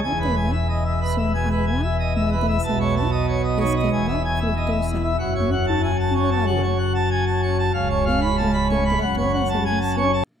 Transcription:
<<
  \new Staff \with { instrumentName = "Pipe organ" } { \time 4/4 \key e \major \tempo 4 = 94 gis''16 b'16 gis''16 e''16 dis''16 e''16 b'16 e''16 gis''16 b'16 gis''16 e''16 dis''16 e''16 b'16 e''16 | a''16 cis''16 a''16 dis''16 cis''16 dis''16 cis''16 dis''16 gis''16 e''16 gis''16 e''16 dis''16 e''16 e'16 e''16 | fis''16 cis''16 fis''16 a''16 gis''16 a''16 cis''16 a''16 fis''16 cis''16 fis''16 a''16 gis''16 a''16 cis''16 a''16 | eis''16 cis''16 eis''16 b''16 a''16 b''16 cis''16 b''16 fis''16 cis''16 fis''16 a''16 gis''16 a''16 cis''16 a''16 | }
  \new Staff \with { instrumentName = "Pipe organ" } { \clef bass \time 4/4 \key e \major << { e,2 b,16 r4. r16 | b,4. dis'16 r16 e,2 | fis,4. cis'16 r16 cis16 r4 r16 cis'16 r16 | cis,4. cis'16 r16 fis,4. cis'16 r16 | } \\ { e,,1 | b,,2 e,,2 | fis,,1 | cis,,2 fis,,2 | } >> }
>>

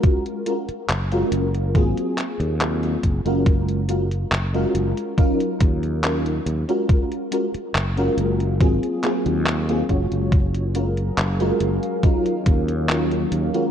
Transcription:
<<
  \new Staff \with { instrumentName = "FM electric piano" } { \time 4/4 \key ges \lydian \tempo 4 = 70 <aes des' f' ges' bes'>8 <aes des' f' ges' bes'>16 r8 <aes des' f' ges' bes'>8. <ges bes c' f' aes'>4 <ges bes c' f' aes'>8. <aes des' f' ges' bes'>16~ | <aes des' f' ges' bes'>8 <aes des' f' ges' bes'>16 r8 <aes des' f' ges' bes'>8. <ges des' ees' f' bes'>4 <ges des' ees' f' bes'>8. <aes des' f' ges' bes'>16~ | <aes des' f' ges' bes'>8 <aes des' f' ges' bes'>16 r8 <aes des' f' ges' bes'>8. <ges bes c' f' aes'>8 <ges bes c' f' aes'>8. <ges bes c' f' aes'>16 <aes des' f' ges' des''>8~ | <aes des' f' ges' des''>8 <aes des' f' ges' bes'>16 r8 <aes des' f' ges' bes'>8. <ges des' ees' f' bes'>4 <ges des' ees' f' bes'>8. <aes des' f' ges' bes'>16 | }
  \new Staff \with { instrumentName = "Ambient pad" } { \time 4/4 \key ges \lydian << { r1 | r1 | r1 | f''1 | } \\ { r1 | r1 | r1 | <ges des' aes' bes'>2 <ees ges bes>2 | } >> }
  \new Staff \with { instrumentName = "Fretless electric bass" } { \clef bass \time 4/4 \key ges \lydian r4 ges,,8 ges,,8 aes,,16 r8 ees,8. ges,,16 ges,,16~ | ges,,4 ges,,8 ges,,16 r8. ees,4 ees,16 r16 | r4 ges,,8 ges,,8 aes,,16 r8 ees,8. ges,,16 ges,,16~ | ges,,4 ges,,8 ges,,16 r8. ees,4 ees,16 r16 | }
  \new DrumStaff \with { instrumentName = "Drums" } \drummode { \time 4/4 <hh bd>16 hh16 hh16 hh16 <hc hh>16 hh16 hh16 hh16 <hh bd>16 hh16 <hc hh>16 hh16 <hc hh>16 hh16 <hh bd>16 hh16 | <hh bd>16 hh16 hh16 hh16 <hc hh>16 hh16 hh16 hh16 <hh bd>16 hh16 <hh bd>16 hh16 <hc hh>16 hh16 hh16 hh16 | <hh bd>16 hh16 hh16 hh16 <hc hh>16 hh16 hh16 hh16 <hh bd>16 hh16 <hc hh>16 hh16 <hc hh>16 hh16 <hh bd>16 hh16 | <hh bd>16 hh16 hh16 hh16 <hc hh>16 hh16 hh16 hh16 <hh bd>16 hh16 <hh bd>16 hh16 <hc hh>16 hh16 hh16 hh16 | }
>>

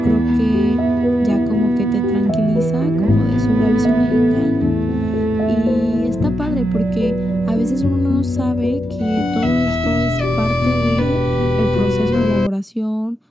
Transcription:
<<
  \new Staff \with { instrumentName = "Violin" } { \time 4/4 \key e \minor \tempo 4 = 77 r1 | r1 | r2. r8 fis''8 | e''4 d''4 b'4. c''8 | }
  \new Staff \with { instrumentName = "Felt piano" } { \time 4/4 \key e \minor \tuplet 3/2 { <e, e'>8 b8 g'8 e''8 b'8 e'8 b,8 b8 g'8 e''8 b'8 e'8 } | \tuplet 3/2 { a,,8 c8 a'8 e''8 a'8 e'8 e,8 c'8 a'8 e''8 c''8 e'8 } | \tuplet 3/2 { b,,8 b8 d''8 b'8 d''8 d'8 fis,8 b8 d''8 b'8 d''8 d'8 } | e,8 d'8 g'8 b,8 d'8 b,8 g8 b,8 | }
  \new Staff \with { instrumentName = "Cello" } { \time 4/4 \key e \minor b2 b4 e4 | b2 a2 | fis2. r4 | r2 g'4 fis'8 e'8 | }
  \new Staff \with { instrumentName = "Double bass" } { \clef bass \time 4/4 \key e \minor r1 | r1 | r1 | e,,1 | }
>>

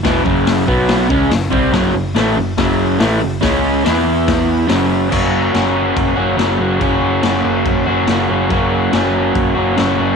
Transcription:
<<
  \new Staff \with { instrumentName = "Overdriven electric guitar" } { \clef bass \time 4/4 \key fis \mixolydian \tempo 4 = 142 <e, b, e>8 <fis, cis fis>4 <b, fis b>4 <cis gis cis'>8 <fis, cis>8 <bis, g bis>8 | <fis, cis fis>8 <fis, cis>8 <a, e a>8 <fis, cis>8 <fis, cis fis>4 <a, e a>8 <fis, cis>8 | <cis gis cis'>4 <e b e'>2 <fis, cis fis>4 | <fis, cis fis ais cis' fis'>4 <fis ais cis' fis'>4. <fis ais cis' fis'>8 <fis, cis fis ais cis' fis'>8 <fis ais cis' fis'>8 |
<fis, cis fis ais cis' fis'>4 <fis ais cis' fis'>4. <fis ais cis' fis'>8 <fis, cis fis ais cis' fis'>8 <fis ais cis' fis'>8 | <fis, cis fis ais cis' fis'>4 <fis ais cis' fis'>4. <fis ais cis' fis'>8 <fis, cis fis ais cis' fis'>8 <fis ais cis' fis'>8 | }
  \new Staff \with { instrumentName = "Picked electric bass" } { \clef bass \time 4/4 \key fis \mixolydian e,,8 fis,,4 b,,4 cis,8 fis,,8 bis,,8 | fis,,8 fis,,8 a,,8 fis,,8 fis,,4 a,,8 fis,,8 | cis,4 e,2 fis,,4 | fis,,4 fis,,4 fis,,8 fis,,8 fis,,8 fis,,8 |
fis,,8 fis,,8 fis,,8 fis,,8 fis,,8 fis,,8 fis,,8 fis,,8 | fis,,4 fis,,4 fis,,8 fis,,8 fis,,8 fis,,8 | }
  \new DrumStaff \with { instrumentName = "Drums" } \drummode { \time 4/4 <hho bd sn>8 bd8 <hho sn>8 bd8 <hho sn>8 bd8 <hho sn>8 bd8 | <hho bd sn>4 <hho sn>4 <hho bd sn>4 <hho sn>4 | <hho bd sn>4 <hho sn>4 <hho bd sn>4 <hho sn>4 | <cymc bd>4 <cymc sn>4 <cymc bd>4 <cymc sn>4 |
<cymc bd>4 <cymc sn>4 <cymc bd>4 <cymc sn>4 | <cymc bd>4 <cymc sn>4 <cymc bd>4 <cymc sn>4 | }
>>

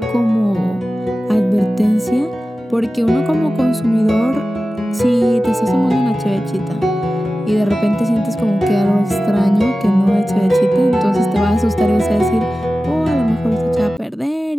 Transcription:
\new Staff \with { instrumentName = "Nylon-string guitar" } { \time 3/4 \key e \major \tempo 4 = 66 << { cis''4 b'4 r4 | fis'8 e'8 cis''4 b'8 a'8 | gis'4 fis'4 e'4 | fis'8 e'8 cis''4 b'8 a'16 fis'16 |
gis'8 fis'16 e'16 fis'4 e'4 | } \\ { b,16 dis'16 fis16 b16 fis'16 dis'16 fis16 b16 fis'16 dis'16 cis'16 dis'16 | e16 gis8 gis16 e'16 gis16 e'16 gis16 b,16 fis'16 dis'16 fis16 | cis16 e16 cis'16 e16 cis'16 e16 cis'16 e16 cis'16 e16 cis'16 e16 | cis16 fis16 ais16 fis16 ais16 fis16 ais16 fis16 dis16 fis16 b16 fis16 |
e,16 e16 b16 e16 b,16 e16 b16 e16 b,16 e16 b16 e16 | } >> }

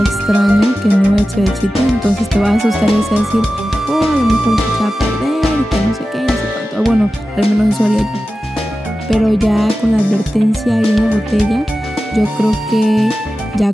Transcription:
<<
  \new Staff \with { instrumentName = "Flute" } { \time 4/4 \key d \minor \tempo 4 = 106 f'''4.~ f'''16 r4 r16 f''4 | fis''4 cis'''8 d'''2~ d'''8~ | d'''2~ d'''8 d''4. | g''16. g''32 f''4 bes''4 gis''4 ges''8 |
f''8 e''4. r8 d''4. | g''8 fis''4 bes''4 a''4 g''16. r32 | }
  \new Staff \with { instrumentName = "Grand piano" } { \time 4/4 \key d \minor <d' f' g' bes' f''>8. <d' f' g' bes' f''>8. <d' f' g' bes' e''>8. r16 <d' f' g' bes' d''>8 <c' f' g' a' ees''>8. r16 | <d' e' gis' b' e''>8. <d' e' gis' b' e''>8. <d' e' fis' gis' b' e''>8. r16 <d' e' gis' b' e''>8 <d' e' gis' b' e''>8. r16 | <c' e' g' a' e''>8 r16 <c' e' g' a' g''>8 r16 <c' e' g' a' e''>8 <c' e' g' a' e''>8 r8 <cis' e' g' a' e''>8 r8 | <c' f' g' bes' f''>8. <c' f' g' bes' f''>8. <c' f' g' bes' e'' f''>4. <des' f' ges' bes' ees''>16 <des' f' ges' bes' ees''>8. |
<c' e' f' a' d''>8. <c' e' f' a' d''>8. <c' e' f' a' d''>4. r16 <c' e' f' a' d''>16 <c' d' fis' a' d''>8~ | <c' d' fis' a' d''>8 r16 <c' d' fis' a' d''>8. <a c' d' fis' d''>4. r16 <c' d' fis' a' d''>8. | }
  \new Staff \with { instrumentName = "Clean electric guitar" } { \time 4/4 \key d \minor g'16 r16 f'16 r16 d'16 r8 c'16 r16 bes16 c'16 r16 a16 r8 c'16 | e'16 r16 d'16 r16 c'16 r8 gis16 r16 g16 gis16 r8. g16 gis16 | r1 | c'16 r16 d'16 r16 c'16 r8 a16 r16 g16 a16 r8. a16 bes16 |
d'16 r16 f'16 r16 d'16 r8 c'16 r16 a16 c'16 r16 a16 r8 c'16 | d'16 r16 d'16 r16 c'16 r8 a16 r16 fis16 a16 r8. a16 c'16 | }
  \new Staff \with { instrumentName = "Horn section" } { \time 4/4 \key d \minor <bes d' g' d''>2~ <bes d' g' d''>8 r8 <a c' g' c''>8 r8 | <gis cis' e' cis''>2~ <gis cis' e' cis''>8 r8 <gis b e' b'>8 r8 | <e a c' a'>8 r16 <e a c' a'>8 r16 <e a c' a'>8 <e a c' a'>8 r8 <e g cis' g'>8 r8 | r1 |
r1 | r1 | }
  \new Staff \with { instrumentName = "Fretless electric bass" } { \clef bass \time 4/4 \key d \minor g,,8 r16 g,,16 r16 g,16 r16 g,,16 bes,,8 bes,,8 f,,8 f,,8 | e,,8 r16 e,16 e,,8 fis,,8 e,,8 r8 e,,8 bes,,8 | a,,8 r16 a,,8 r16 a,,8 a,,8 r8 a,,8 r8 | c,8 c,8 r16 c,16 c8 c8 r16 c,16 ees,16 des,16 e,16 ees,16 |
d,8 d,8 r16 d,16 d8 d8 r16 a,16 r8 d,8~ | d,8 d,8 r16 d,16 d8 d8 r16 c16 r16 d,16 a,,16 gis,,16 | }
  \new DrumStaff \with { instrumentName = "Drums" } \drummode { \time 4/4 <hh bd>16 hh16 hh16 hh16 sn16 hh16 hh16 hh16 <hh bd>16 hh16 <hh bd>16 hh16 sn16 <hh bd>16 hho16 <hh sn>16 | <hh bd>16 hh16 hh16 <hh sn>16 sn16 hh16 hh16 hh16 <hh bd>16 hh16 <hh bd>16 hh16 sn16 hh16 <hho bd>16 hh16 | <cymc bd sn>8. <bd sn>16 r8 <bd sn>8 <bd sn>4 <cymc bd sn>4 | <hh bd>8 <hh bd>8 <hh sn>8 hho8 <hh bd>16 sn16 hh16 sn16 <hh sn>8 hh16 sn16 |
<hh bd>8 <hh bd>16 sn16 <hh sn>8 hho8 <hh bd>8 <hh bd>8 <hh sn>16 bd16 hh16 sn16 | <hh bd>8 <hh bd>16 sn16 <hh sn>8 hho8 <hh bd>16 sn16 hh16 sn16 <hh sn>8 hh8 | }
>>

